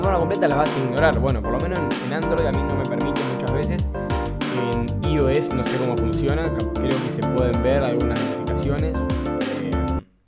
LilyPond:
<<
  \new Staff \with { instrumentName = "Tine electric piano" } { \time 4/4 \key d \minor \tempo 4 = 96 <g f' bes'>8. <g f' bes'>8. <g f' bes'>16 r8 <g f' c''>8 <g f' bes'>16 r8 <g f' bes'>8 | <g f' bes'>8. <g f' bes'>8. <g f' bes'>16 r8 <g f' c''>16 <g f' bes'>16 r8 <g f' bes'>16 r8 | <f d' a'>8. <f d' a'>8. <f d' a'>16 r8 <f d' c''>8 <f d' a'>16 r8 <f d' a'>8 | <f d' a'>8. <f d' a'>8. <f d' a'>16 r8 <f d' c''>8 <f d' a'>16 r8 <f d' a'>8 | }
  \new Staff \with { instrumentName = "Analog synth lead" } { \time 4/4 \key d \minor r1 | r1 | f'4. e'2 c'8~ | c'4 c'2. | }
  \new Staff \with { instrumentName = "Analog synth pad" } { \clef bass \time 4/4 \key d \minor << { <d d'>1~ | <d d'>1~ | <d d'>1~ | <d d'>1 | } \\ { <g bes>1~ | <g bes>1 | <f a>1~ | <f a>1 | } >> }
  \new Staff \with { instrumentName = "Analog synth bass" } { \clef bass \time 4/4 \key d \minor r16 g,,16 r16 g,,16 r8 g,,16 d,16 r16 g,,16 r16 g,,16 r8 g,,16 g,,16 | r16 g,,16 r16 g,,16 r8 g,,16 d,16 r16 g,,16 r16 g,,16 r8 g,,16 g,,16 | r16 d,16 r16 d,16 r8 d,16 a,,16 r16 d,16 r16 d,16 r8 d,16 d,16 | r16 d,16 r16 d,16 r8 d,16 a,,16 r16 d,16 r16 d,16 r8 d,16 d,16 | }
  \new DrumStaff \with { instrumentName = "Drums" } \drummode { \time 4/4 <hh bd>8 hh16 hh16 <hh sn>8 hh16 hh16 <hh bd>8 <hh bd>16 hh16 <hh sn>16 hh16 hh16 hh16 | <hh bd>8 hh16 hh16 <hh sn>16 hh16 hh16 hh16 <hh bd>8 <hh bd sn>16 hh16 <hh sn>16 hh16 hh16 hh16 | <hh bd>8 hh16 hh16 <hh sn>8 hh16 hh16 <hh bd>8 <hh bd>16 hh16 <hh sn>16 hh16 hh16 hh16 | <hh bd>8 hh16 hh16 <hh sn>16 hh16 hh16 hh16 <hh bd>8 <hh bd sn>16 hh16 <hh sn>16 hh16 hh16 hh16 | }
>>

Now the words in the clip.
forma completa las vas a ignorar. Bueno, por lo menos en, Android a mí no me permite muchas veces. En iOS no sé cómo funciona, creo que se pueden ver algunas notificaciones. Eh,